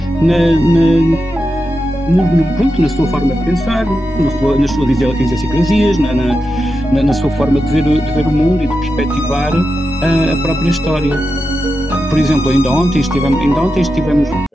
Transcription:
Already playing: sub bass F#1, felt piano F#2 A#5, cello C#4, violin section A#5
0.02 felt piano C#4
0.15 cello D#4
0.30 felt piano F#4
0.55 felt piano C#3, cello C#4
0.83 felt piano C#4
0.96 cello F#4
1.13 felt piano C#5
1.36 cello D#4, felt piano F#4 G#5, violin section G#5
1.66 felt piano C#4
1.77 cello C#4
1.93 felt piano C#5
2.19 felt piano F#2 F#5, cello D#4, violin section F#5
2.49 felt piano B3
2.59 cello C#4
2.76 felt piano F#4
3.01 felt piano F#3, cello B3
3.33 felt piano B3
3.42 cello F#4
3.60 felt piano D#5
3.85 cello D#4, felt piano F#4 B5, violin section B5
4.15 felt piano B3
4.43 felt piano D#5
4.68 sub bass G#1, felt piano G#2 A#5, cello C#4, violin section A#5
4.97 felt piano B3
5.10 cello B3
5.23 felt piano D#4
5.49 felt piano D#3, cello D#4
5.76 felt piano B3
5.90 cello C#4
6.03 felt piano D#5
6.30 cello B3, felt piano D#4 G#5, violin section G#5
6.57 felt piano B3
6.71 cello C#4
6.84 felt piano D#5
7.09 felt piano G#2 F#5, cello D#4, violin section F#5
7.37 felt piano B3
7.51 cello C#4
7.64 felt piano D#4
7.89 felt piano D#3, cello D#4
8.16 felt piano B3
8.30 cello B3
8.42 felt piano D#5
8.69 felt piano D#4 B5, violin section B5
8.97 felt piano B3
9.09 violin section D#6, felt piano D#6
9.24 felt piano D#5
9.49 sub bass F#1, felt piano F#2 E6, cello C#4, violin section E6
9.77 felt piano C#4
10.03 felt piano F#4
10.30 felt piano C#3
10.57 felt piano C#4
10.84 felt piano A#4
11.10 felt piano F#4 F#6, violin section F#6
11.37 felt piano C#4
11.64 felt piano A#4
11.90 felt piano F#2 D#6, cello D#4, violin section D#6
12.17 felt piano B3
12.31 cello C#4
12.43 felt piano F#4
12.69 felt piano F#3, cello B3
12.97 felt piano B3
13.10 violin section C#6, felt piano C#6
13.23 felt piano B4
13.31 violin section A#5, felt piano A#5
13.49 cello D#4, felt piano F#4 B5, violin section B5
13.76 felt piano B3
14.05 felt piano B4
14.31 sub bass F#1, felt piano F#2 A#5, cello F#4, violin section A#5

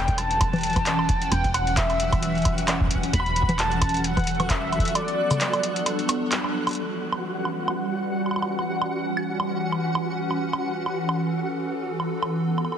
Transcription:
Already playing: fm bass E1, analog synth pad E3 B3 A4 G5, synth texture F#3 F#6, soft synth lead G5
0.08 kick, closed hi-hat
0.15 analog synth pad C#4, soft synth lead A5, closed hi-hat, high woodblock
0.31 closed hi-hat
0.41 kick, closed hi-hat, high woodblock
0.53 closed hi-hat, low conga
0.56 closed hi-hat
0.58 closed hi-hat
0.61 closed hi-hat
0.63 closed hi-hat
0.67 closed hi-hat
0.70 closed hi-hat
0.73 kick, closed hi-hat
0.76 closed hi-hat, low conga, high woodblock
0.81 analog synth pad F#5
0.86 clap, closed hi-hat
0.99 high woodblock
1.09 kick, closed hi-hat
1.22 closed hi-hat
1.31 fm bass E1, soft synth lead G5, closed hi-hat, high woodblock
1.44 kick, closed hi-hat
1.54 soft synth lead F#5, closed hi-hat, high woodblock
1.67 closed hi-hat
1.77 soft synth lead E5, kick, clap, closed hi-hat
1.90 closed hi-hat, high woodblock
2.00 closed hi-hat
2.12 kick, closed hi-hat, high woodblock
2.23 closed hi-hat
2.35 closed hi-hat
2.38 closed hi-hat
2.42 closed hi-hat
2.45 kick, closed hi-hat, high woodblock
2.58 closed hi-hat
2.68 clap, closed hi-hat, high woodblock
2.81 kick
2.87 kick, closed hi-hat
2.95 kick
3.03 closed hi-hat
3.13 fm bass E1, soft synth lead B5, kick, closed hi-hat
3.20 high woodblock
3.26 closed hi-hat
3.36 closed hi-hat
3.42 analog synth pad A4, kick
3.49 closed hi-hat, low conga
3.59 soft synth lead A5, clap, closed hi-hat, high woodblock
3.72 closed hi-hat
3.82 kick, closed hi-hat, high woodblock
3.89 closed hi-hat
3.94 closed hi-hat
3.97 closed hi-hat
4.04 soft synth lead F#5, closed hi-hat
4.17 kick, closed hi-hat, low conga, high woodblock
4.19 closed hi-hat
4.24 closed hi-hat
4.27 closed hi-hat
4.35 closed hi-hat
4.40 closed hi-hat, low conga, high woodblock
4.50 soft synth lead E5, kick, clap, closed hi-hat
4.72 closed hi-hat, high woodblock
4.79 kick, closed hi-hat
4.85 closed hi-hat
4.88 closed hi-hat
4.95 analog synth pad B3, soft synth lead D5, closed hi-hat, high woodblock
5.08 closed hi-hat
5.31 closed hi-hat, low conga, high woodblock, shaker
5.41 clap, closed hi-hat
5.53 analog synth pad D4, closed hi-hat, high woodblock
5.63 closed hi-hat
5.76 closed hi-hat
5.86 closed hi-hat, high woodblock
5.99 closed hi-hat
6.09 closed hi-hat, high woodblock, shaker
6.32 clap, closed hi-hat
6.44 high woodblock
6.67 closed hi-hat, high woodblock
6.69 closed hi-hat
6.71 closed hi-hat
6.73 closed hi-hat
6.75 analog synth pad E3, synth texture F#4 F#5, closed hi-hat
7.04 analog synth pad C#4
7.12 high woodblock
7.22 analog synth pad G3
7.40 analog synth pad F#5
7.45 high woodblock
7.68 high woodblock
8.26 high woodblock
8.31 high woodblock
8.36 high woodblock
8.42 high woodblock
8.59 high woodblock
8.82 high woodblock
9.17 high woodblock
9.40 high woodblock
9.72 high woodblock
9.95 high woodblock
10.31 high woodblock
10.53 high woodblock
10.86 high woodblock
10.91 analog synth pad A4
11.09 high woodblock
12.00 high woodblock
12.22 high woodblock
12.33 analog synth pad B3
12.58 high woodblock
12.65 high woodblock
12.72 analog synth pad D4, high woodblock

